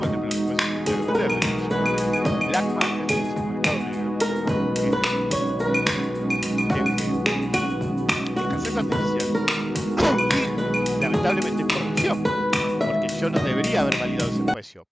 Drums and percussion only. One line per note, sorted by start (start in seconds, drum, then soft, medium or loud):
0.03 kick loud
0.03 cabasa soft
0.31 closed hi-hat medium
0.31 cabasa medium
0.47 cabasa soft
0.59 finger snap medium
0.59 cabasa soft
0.86 kick medium
0.86 closed hi-hat medium
0.86 cabasa medium
1.02 cabasa soft
1.15 cabasa soft
1.30 claves medium
1.42 finger snap medium
1.42 kick loud
1.42 closed hi-hat medium
1.42 cabasa medium
1.58 cabasa soft
1.70 cabasa soft
1.86 claves medium
1.98 closed hi-hat medium
1.98 cabasa medium
2.13 cabasa soft
2.13 claves medium
2.25 kick loud
2.25 cabasa soft
2.41 claves medium
2.54 closed hi-hat medium
2.54 cabasa medium
2.69 cabasa soft
2.81 finger snap medium
2.81 cabasa soft
3.09 kick medium
3.09 closed hi-hat medium
3.09 cabasa medium
3.09 claves medium
3.25 cabasa soft
3.36 kick medium
3.36 cabasa soft
3.64 finger snap medium
3.64 kick loud
3.64 closed hi-hat medium
3.64 cabasa medium
3.64 claves medium
3.81 cabasa soft
3.93 cabasa soft
4.20 closed hi-hat medium
4.20 cabasa medium
4.36 cabasa soft
4.47 kick loud
4.47 cabasa soft
4.76 closed hi-hat medium
4.76 cabasa medium
4.92 cabasa soft
5.04 finger snap medium
5.04 cabasa soft
5.31 kick medium
5.31 closed hi-hat loud
5.31 cabasa medium
5.47 cabasa soft
5.59 cabasa soft
5.74 claves medium
5.86 finger snap medium
5.86 kick loud
5.86 closed hi-hat loud
5.86 cabasa medium
6.03 cabasa soft
6.15 cabasa soft
6.30 claves medium
6.43 closed hi-hat medium
6.43 cabasa medium
6.58 cabasa soft
6.58 claves medium
6.70 kick loud
6.70 cabasa soft
6.86 cabasa soft
6.86 claves medium
6.98 closed hi-hat medium
6.98 cabasa medium
7.14 cabasa soft
7.26 finger snap medium
7.26 cabasa soft
7.42 cabasa soft
7.53 kick medium
7.53 closed hi-hat loud
7.53 cabasa medium
7.53 claves medium
7.70 cabasa soft
7.81 kick medium
7.81 cabasa soft
7.98 cabasa soft
8.09 finger snap medium
8.09 kick loud
8.09 closed hi-hat medium
8.09 cabasa medium
8.09 claves medium
8.25 cabasa soft
8.37 cabasa soft
8.53 cabasa soft
8.65 closed hi-hat medium
8.65 cabasa medium
8.80 cabasa soft
8.92 kick loud
8.92 cabasa soft
9.20 closed hi-hat medium
9.20 cabasa medium
9.36 cabasa soft
9.48 finger snap medium
9.48 cabasa soft
9.75 kick medium
9.75 closed hi-hat medium
9.75 cabasa medium
9.91 cabasa soft
10.03 cabasa soft
10.18 claves medium
10.31 finger snap medium
10.31 kick loud
10.31 closed hi-hat loud
10.31 cabasa medium
10.47 cabasa soft
10.59 cabasa soft
10.74 claves medium
10.86 closed hi-hat medium
10.86 cabasa medium
11.02 cabasa soft
11.02 claves medium
11.14 kick loud
11.14 cabasa soft
11.30 claves medium
11.42 closed hi-hat medium
11.42 cabasa medium
11.57 cabasa soft
11.70 finger snap medium
11.70 cabasa soft
11.97 kick medium
11.97 closed hi-hat medium
11.97 cabasa medium
11.97 claves medium
12.13 cabasa soft
12.25 kick medium
12.25 cabasa soft
12.53 finger snap medium
12.53 kick loud
12.53 closed hi-hat medium
12.53 cabasa medium
12.53 claves medium
12.69 cabasa soft
12.81 cabasa soft
13.09 closed hi-hat medium
13.09 cabasa medium
13.24 cabasa soft
13.36 kick loud
13.36 cabasa soft
13.64 closed hi-hat medium
13.64 cabasa medium
13.80 cabasa soft
13.92 finger snap medium
13.92 cabasa soft
14.20 kick medium
14.20 closed hi-hat medium
14.20 cabasa medium
14.35 cabasa soft
14.48 cabasa soft